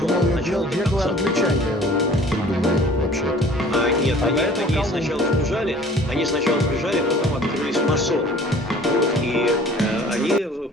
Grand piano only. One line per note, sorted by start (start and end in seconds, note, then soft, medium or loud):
0.08 0.26 D4 medium
0.08 0.26 F4 medium
0.08 0.26 G4 medium
0.08 0.26 A#4 medium
1.04 1.32 D4 medium
1.04 1.32 F4 medium
1.04 1.32 G4 medium
1.04 1.32 A#4 medium
1.36 1.53 D4 medium
1.36 1.53 F4 medium
1.36 1.53 G4 medium
1.36 1.53 A#4 medium
1.82 2.03 D4 medium
1.82 2.03 F4 medium
1.82 2.03 G4 medium
1.82 2.03 A#4 medium
2.64 3.70 D4 medium
2.64 3.70 F4 medium
2.64 3.70 G4 medium
2.64 3.70 A#4 medium
3.73 3.94 D4 medium
3.73 3.94 F4 medium
3.73 3.94 G4 medium
3.73 3.94 A#4 loud
4.23 4.41 D4 medium
4.23 4.41 F4 medium
4.23 4.41 G4 medium
4.23 4.41 A#4 loud
5.19 5.36 D4 medium
5.19 5.36 F4 medium
5.19 5.36 G4 medium
5.19 5.36 A#4 medium
6.15 6.43 D4 medium
6.15 6.43 F4 medium
6.15 6.43 G4 medium
6.15 6.43 A#4 medium
6.47 6.64 D4 medium
6.47 6.64 F4 medium
6.47 6.64 G4 medium
6.47 6.64 A#4 medium
6.92 7.13 D4 medium
6.92 7.13 F4 medium
6.92 7.13 G4 medium
6.92 7.13 A#4 medium
7.75 8.81 D4 medium
7.75 8.81 F4 medium
7.75 8.81 G4 medium
7.75 8.81 A#4 medium
8.84 9.05 D4 medium
8.84 9.05 F4 medium
8.84 9.05 G4 medium
8.84 9.05 A#4 loud
9.34 9.51 D4 medium
9.34 9.51 F4 medium
9.34 9.51 G4 medium
9.34 9.51 A#4 loud
10.30 10.38 D4 medium
10.30 10.38 F4 medium
10.30 10.38 G4 medium
10.30 10.38 A#4 medium